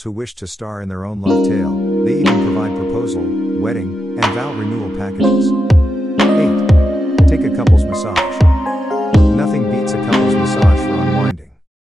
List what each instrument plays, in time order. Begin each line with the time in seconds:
1.26 fm electric piano G3 C#4 D#4 F4
1.30 fm electric piano A#4
2.24 fm electric piano G3 C#4 D#4 F4, clap
2.28 fm electric piano A#4
4.23 clap
5.20 fm electric piano G#3 C4 C#4 F4
5.24 fm electric piano C5
5.70 kick
6.18 fm electric piano G#3 C4 C#4 F4, clap
6.22 fm electric piano D5
6.29 fm electric piano D#5
6.69 kick
7.18 kick
7.67 kick
7.92 fm electric piano D#5 C6
8.17 fm electric piano C#5 A#5, clap
8.41 kick
8.66 fm electric piano C5 G#5
8.90 fm electric piano G#4 F5
9.13 string section C3 G#3 G4, fm electric piano G#3 C4 D#4 G4, kick
9.17 fm electric piano C5
10.11 fm electric piano G#3 C4 D#4 G4, clap
10.15 fm electric piano C5
10.62 kick